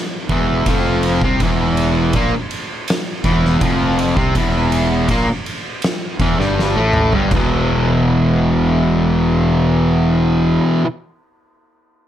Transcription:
0.29 0.64 E1 loud
0.29 0.66 E2 medium
0.29 0.66 E3 loud
0.29 kick loud
0.29 ride medium
0.66 1.18 F1 medium
0.66 1.21 F2 medium
0.66 1.22 F3 loud
0.66 kick loud
0.66 ride loud
1.03 ride medium
1.22 1.39 C2 loud
1.22 1.40 C3 medium
1.22 1.40 C4 loud
1.22 kick loud
1.40 2.10 E1 loud
1.40 2.14 E2 loud
1.40 2.14 E3 loud
1.40 kick loud
1.40 ride medium
1.77 ride medium
2.13 2.31 A#1 medium
2.13 2.32 A#2 loud
2.13 2.32 A#3 loud
2.13 kick loud
2.13 ride loud
2.51 ride medium
2.88 snare loud
2.88 ride loud
3.24 3.59 E1 medium
3.24 3.60 E2 medium
3.24 3.61 E3 loud
3.24 kick loud
3.24 ride medium
3.45 snare soft
3.61 4.13 F1 medium
3.61 4.16 F2 medium
3.61 4.16 F3 medium
3.61 kick loud
3.61 ride loud
3.99 ride medium
4.16 4.34 C2 loud
4.16 4.34 C3 medium
4.16 4.35 C4 loud
4.16 kick loud
4.35 5.05 E1 loud
4.35 5.08 E2 loud
4.35 5.09 E3 loud
4.35 kick loud
4.35 ride loud
4.72 ride medium
5.09 5.26 A#1 medium
5.09 5.27 A#2 loud
5.09 5.27 A#3 loud
5.09 kick loud
5.09 ride loud
5.46 ride medium
5.82 snare loud
5.82 ride medium
6.19 6.37 E1 medium
6.19 6.38 E2 medium
6.19 6.38 E3 loud
6.19 kick loud
6.19 ride medium
6.39 6.74 G1 medium
6.39 6.75 G2 medium
6.39 6.76 G3 medium
6.39 snare soft
6.59 snare medium
6.76 7.11 A1 medium
6.76 7.12 A2 medium
6.76 7.13 A3 loud
6.93 mid tom medium
7.13 7.30 G1 medium
7.13 7.31 G2 medium
7.13 7.31 G3 medium
7.13 floor tom medium
7.31 10.58 E1 medium
7.31 10.83 E2 medium
7.31 10.85 B2 loud
7.31 kick loud
7.31 floor tom loud
7.31 crash medium
7.36 10.86 E3 loud

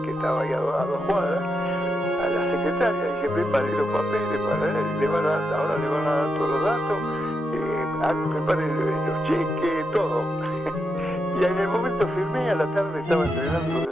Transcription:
0.00 0.61 D#3 soft
0.00 0.80 D#3 soft
0.00 0.80 D#4 soft
0.00 0.57 G4 soft
0.00 0.36 C5 soft
0.00 0.49 C5 soft
0.00 0.50 C5 soft
0.00 0.15 G5 soft
0.16 0.79 A#4 soft
0.16 0.80 G5 soft
0.16 0.38 D#6 soft
0.36 0.80 C5 soft
0.36 0.60 A#5 soft
0.58 0.80 G4 soft
0.58 0.78 C6 soft
0.77 3.22 F3 medium
0.77 2.01 F3 soft
0.77 1.40 G#4 soft
0.77 3.22 C#5 medium
0.77 1.00 C#5 soft
0.77 1.43 C#6 soft
0.98 2.21 C#4 soft
0.98 1.22 D#5 medium
1.19 1.60 C#5 soft
1.19 3.26 F5 medium
1.39 2.01 G4 medium
1.39 5.30 F5 soft
1.39 2.04 A#5 soft
1.61 2.41 C#5 soft
1.82 3.05 G#4 soft
2.01 3.28 F3 soft
2.01 3.23 F4 soft
2.01 2.66 G#5 soft
2.23 3.28 C#4 soft
2.43 2.84 C#5 soft
2.64 3.87 G#5 soft
2.64 3.26 C#6 soft
2.85 3.28 C#5 soft
3.06 4.28 G#4 soft
3.26 5.77 G#2 medium
3.26 5.71 G#3 medium
3.26 3.89 G#4 medium
3.26 5.76 C5 medium
3.26 3.48 D#5 medium
3.26 3.90 C6 soft
3.46 4.70 D#4 soft
3.46 3.66 C#5 medium
3.67 3.76 C5 medium
3.67 4.08 C5 soft
3.87 4.09 A#4 medium
3.87 4.49 D#5 medium
3.87 5.11 G#5 soft
3.87 4.50 D#6 soft
4.09 4.29 G#4 medium
4.09 4.91 C5 soft
4.29 4.53 G4 medium
4.29 5.53 G#4 soft
4.49 5.74 D#3 soft
4.49 5.75 G#4 medium
4.49 5.12 D#5 medium
4.49 5.10 C6 soft
4.72 5.94 D#4 soft
4.92 5.32 C5 soft
5.10 5.72 F5 medium
5.10 5.77 G#5 soft
5.10 5.35 C6 medium
5.33 5.77 C5 soft
5.33 5.54 G#5 medium
5.54 5.77 G#4 soft
5.54 5.77 G#5 medium
5.72 10.58 D#3 medium
5.72 8.23 D#3 medium
5.72 6.20 G4 medium
5.72 7.96 G4 medium
5.72 6.39 D#5 medium
5.72 5.95 A#5 medium
5.95 7.19 D#4 soft
5.95 6.17 C6 medium
6.16 6.57 A#4 soft
6.16 6.39 C#6 medium
6.36 6.77 G4 medium
6.36 7.34 C5 soft
6.36 7.60 G5 soft
6.36 6.78 D#6 soft
6.58 7.39 A#4 soft
6.79 8.02 G4 soft
6.98 8.26 A#3 soft
6.98 7.57 A#4 soft
6.98 7.20 D#6 medium
7.20 8.43 D#4 soft
7.20 7.41 D#6 medium
7.40 7.82 A#4 soft
7.40 8.26 C#6 medium
7.61 7.71 G4 medium
7.61 8.26 A#4 soft
7.61 8.85 G5 soft
7.82 7.91 A#4 medium
7.82 8.26 A#4 soft
8.03 9.27 G4 soft
8.03 8.27 G#4 medium
8.24 9.47 D#3 soft
8.24 8.48 G4 medium
8.24 10.70 C5 medium
8.24 10.12 D#5 medium
8.24 10.13 C6 medium
8.45 9.68 D#4 soft
8.45 8.69 A#4 soft
8.65 8.89 G#4 medium
8.65 9.07 C5 soft
8.86 9.48 G4 soft
8.86 10.10 G5 soft
9.08 9.89 C5 soft
9.28 10.51 G4 soft
9.48 10.75 D#3 soft
9.48 9.68 G4 soft
9.68 10.75 D#4 soft
9.68 9.78 A#4 soft
9.90 10.01 G#4 medium
9.90 10.31 C5 soft
10.10 10.35 G4 soft
10.10 10.73 C5 soft
10.10 10.76 G5 soft
10.10 10.76 D#6 soft
10.32 10.55 F4 soft
10.32 10.76 C5 soft
10.53 10.76 G4 soft
10.53 10.72 G4 medium
10.73 12.01 F3 soft
10.73 11.98 F3 medium
10.73 10.93 G#4 soft
10.73 11.37 C#5 soft
10.73 12.02 C#5 soft
10.73 12.00 C#6 soft
10.93 12.01 C#4 soft
10.93 11.18 A#4 soft
11.16 12.00 G#4 soft
11.35 11.58 D#5 soft
11.35 12.02 G#5 soft
11.57 12.02 C#5 soft
11.57 11.80 F5 soft
11.79 12.02 G#4 soft
11.79 12.03 C#5 soft
11.99 13.05 D#3 soft
11.99 13.28 D#3 soft
11.99 13.05 G4 soft
11.99 13.06 G4 soft
11.99 13.06 D#5 soft
11.99 13.04 A#5 soft
12.21 13.28 D#4 soft
12.43 12.83 A#4 soft
12.64 13.28 G5 soft
12.85 13.28 A#4 soft
13.05 13.25 F3 soft
13.05 13.25 F4 medium
13.05 13.28 G4 soft
13.05 13.25 F5 soft
13.24 13.34 E2 medium
13.24 13.47 E3 medium
13.24 13.85 E3 medium
13.24 13.46 E4 medium
13.24 13.35 G#4 soft
13.24 13.46 G#4 soft
13.24 13.36 E5 soft
13.24 13.46 E5 soft
13.24 13.47 E5 medium
13.24 13.48 E5 medium
13.24 13.32 G#5 soft
13.44 13.56 E2 soft
13.44 13.68 D#3 medium
13.44 13.55 B3 soft
13.44 13.66 D#4 medium
13.44 13.85 E4 soft
13.44 13.55 G#4 soft
13.44 13.57 G#4 soft
13.44 13.68 D#5 medium
13.44 13.56 E5 soft
13.44 13.54 G#5 soft
13.49 13.69 D#5 medium
13.66 13.85 E3 medium
13.66 13.85 E4 medium
13.66 13.78 G#4 soft
13.66 13.85 B4 soft
13.66 13.76 E5 soft
13.66 13.85 E5 medium
13.66 13.75 G#5 soft

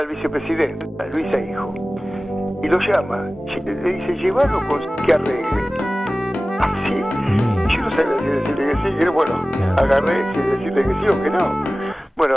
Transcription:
0.12 1.18 A1 soft
0.12 0.37 A3 soft
0.12 0.36 C4 soft
0.37 0.64 A3 soft
0.37 0.64 C4 soft
0.65 0.92 A3 soft
0.65 0.91 C4 soft
0.92 1.19 A3 soft
0.92 1.17 C4 soft
1.18 2.26 E1 soft
1.18 1.47 G3 medium
1.18 1.44 B3 medium
1.45 1.73 G3 soft
1.45 1.72 B3 medium
1.72 2.00 G3 medium
1.72 1.97 B3 soft
1.98 2.27 G3 soft
1.98 2.24 B3 soft
2.25 3.34 G1 medium
2.25 2.54 G3 medium
2.25 2.51 B3 medium
2.51 2.78 B3 medium
2.55 2.82 G3 medium
2.79 3.06 B3 soft
2.83 3.09 G3 medium
3.06 3.35 G3 soft
3.06 3.32 B3 soft
3.33 4.41 D2 soft
3.33 3.62 F3 medium
3.33 3.61 A3 soft
3.62 3.89 F3 soft
3.62 3.89 A3 medium
3.89 4.16 F3 medium
3.89 4.16 A3 soft
4.16 4.43 F3 soft
4.16 4.43 A3 soft
4.21 4.38 F4 medium
4.37 4.49 G4 medium
4.42 4.72 A1 medium
4.42 davul low medium
4.47 4.63 A4 loud
4.59 4.90 G4 medium
4.59 davul high soft
4.69 4.97 E3 medium
4.69 4.96 C4 medium
4.69 davul high soft
4.88 4.97 A4 medium
4.97 5.26 F1 medium
4.97 5.04 A4 medium
4.97 davul high medium
5.12 5.37 G4 medium
5.12 davul high soft
5.24 5.51 E3 medium
5.24 5.50 C4 medium
5.24 davul high medium
5.41 5.57 A4 medium
5.41 davul high soft
5.51 5.81 E1 medium
5.51 5.68 B4 medium
5.51 davul low medium
5.67 5.83 C5 medium
5.67 davul high soft
5.77 6.04 G3 medium
5.77 6.04 B3 medium
5.77 davul high medium
5.82 6.09 B4 medium
6.05 6.34 B1 medium
6.05 6.33 G4 medium
6.05 davul high medium
6.22 davul high soft
6.32 6.58 G3 medium
6.32 6.58 B3 medium
6.32 6.50 F4 medium
6.32 davul high medium
6.48 6.60 G4 medium
6.48 davul high soft
6.58 6.89 G1 medium
6.58 6.75 A4 loud
6.58 davul low medium
6.74 7.04 G4 medium
6.74 davul high soft
6.84 7.11 G3 medium
6.84 7.12 B3 medium
6.84 davul high medium
7.02 7.13 A4 medium
7.11 7.41 C#2 medium
7.11 7.21 A4 medium
7.11 davul high medium
7.21 7.29 A4 medium
7.27 7.42 G4 medium
7.27 davul high soft
7.38 7.65 G3 soft
7.38 7.65 B3 soft
7.38 7.54 A4 medium
7.38 davul high medium
7.54 7.67 G4 medium
7.54 davul high soft
7.65 7.95 D2 medium
7.65 7.75 A4 medium
7.65 davul low medium
7.74 7.82 B4 medium
7.80 7.90 A4 medium
7.80 davul high soft
7.91 8.18 F3 medium
7.91 8.18 D4 medium
7.91 8.08 B4 medium
7.91 davul high medium
8.06 8.20 A4 medium
8.06 davul high soft
8.18 8.49 A1 medium
8.18 8.49 C5 medium
8.18 davul high medium
8.33 davul high soft
8.46 8.72 F3 medium
8.46 8.72 D4 soft
8.46 8.61 F4 medium
8.46 davul high medium
8.61 8.76 G4 medium
8.61 davul high soft
8.73 9.03 A1 medium
8.73 8.88 A4 medium
8.73 davul low medium
8.88 9.13 G4 medium
8.88 davul high soft
8.97 9.24 E3 medium
8.97 9.25 C4 medium
8.97 davul high medium
9.17 9.26 A4 medium
9.27 9.56 F1 medium
9.27 9.45 A4 medium
9.27 davul high medium
9.42 9.71 G4 medium
9.42 davul high soft
9.52 9.78 E3 soft
9.52 9.78 C4 soft
9.52 davul high medium
9.69 9.85 A4 medium
9.69 davul high soft
9.79 10.09 E1 medium
9.79 davul low medium
9.84 9.99 B4 medium
9.96 10.03 D5 medium
9.96 davul high soft
10.01 10.31 G3 medium
10.01 10.06 C5 medium
10.06 10.32 B3 medium
10.06 10.32 B4 medium
10.06 davul high medium
10.32 10.62 B1 medium
10.32 10.58 G4 medium
10.32 davul high medium
10.49 davul high soft
10.58 10.85 G3 medium
10.58 10.84 B3 soft
10.75 10.90 G4 medium
10.75 davul high soft
10.85 11.15 G1 medium
10.85 11.04 A4 medium
10.85 davul low medium
11.01 11.30 G4 medium
11.01 davul high soft
11.10 11.38 G3 medium
11.10 11.37 B3 medium
11.10 davul high medium
11.29 11.38 A4 medium
11.39 11.69 D2 medium
11.39 11.65 A4 medium
11.39 davul high medium
11.54 davul high soft
11.64 11.91 G3 soft
11.64 11.91 B3 soft
11.64 11.77 G4 medium
11.64 davul high medium
11.78 11.91 G4 medium
11.82 davul high soft

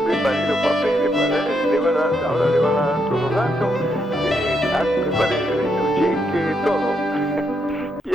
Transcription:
0.00 0.11 D3 medium
0.00 0.13 A3 medium
0.00 0.11 A4 medium
0.09 2.09 G2 medium
0.09 0.31 D5 medium
0.09 0.14 E5 medium
0.30 0.47 D3 medium
0.30 0.65 E5 medium
0.47 0.63 B3 medium
0.63 0.81 D4 soft
0.63 0.84 D5 medium
0.82 0.97 B3 soft
0.82 1.13 B4 medium
0.98 1.13 D4 soft
1.13 2.10 D3 medium
1.13 1.30 E5 medium
1.30 1.46 G4 soft
1.30 1.46 D5 medium
1.48 1.63 B3 soft
1.48 1.66 C5 medium
1.63 1.81 D4 medium
1.63 1.80 B4 medium
1.81 1.96 B3 soft
1.81 2.15 B4 medium
1.97 2.12 D4 soft
2.11 4.08 E2 medium
2.11 2.31 C5 medium
2.30 2.46 B2 soft
2.30 2.65 B4 medium
2.45 2.61 E3 medium
2.62 2.80 G3 medium
2.62 2.80 A4 medium
2.80 2.96 E3 soft
2.80 3.10 A4 medium
2.97 3.12 G3 medium
3.11 4.09 B2 medium
3.11 3.30 F#4 medium
3.30 3.46 E4 soft
3.30 3.63 G4 medium
3.45 3.62 E3 soft
3.61 3.79 G3 soft
3.61 3.77 B4 medium
3.75 3.83 C5 medium
3.80 3.96 E3 soft
3.80 3.93 B4 medium
3.91 3.98 A4 soft
3.95 4.12 G3 soft
3.95 4.13 B4 medium
4.12 6.09 D2 medium
4.12 4.33 D5 loud
4.31 4.46 A2 soft
4.31 4.64 E5 medium
4.47 4.63 D3 soft
4.63 4.80 F#3 soft
4.63 4.81 D5 medium
4.80 4.96 D3 soft
4.80 5.11 B4 medium
4.97 5.12 F#3 soft
5.13 6.10 A2 medium
5.13 5.33 E5 medium
5.30 5.46 F#4 soft
5.30 5.50 D5 medium
5.47 5.62 D3 soft
5.47 5.66 B4 medium
5.62 5.80 F#3 medium
5.62 6.14 A4 medium
5.82 5.97 D3 soft
5.97 6.12 F#3 medium
6.13 8.00 G2 medium
6.13 7.77 G4 medium
6.31 6.47 D3 medium
6.46 6.62 B3 medium
6.62 6.80 D4 soft
6.82 6.97 B3 soft
6.97 7.13 D4 soft
7.13 8.00 D3 medium
7.31 7.46 D4 medium
7.48 7.63 B3 soft
7.63 7.80 D4 soft
7.80 7.96 B3 soft
7.96 8.00 D4 soft

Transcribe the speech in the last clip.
prepare los papeles, para le van a, ahora le van a dar todos los datos, eh, prepare los cheques, todo. y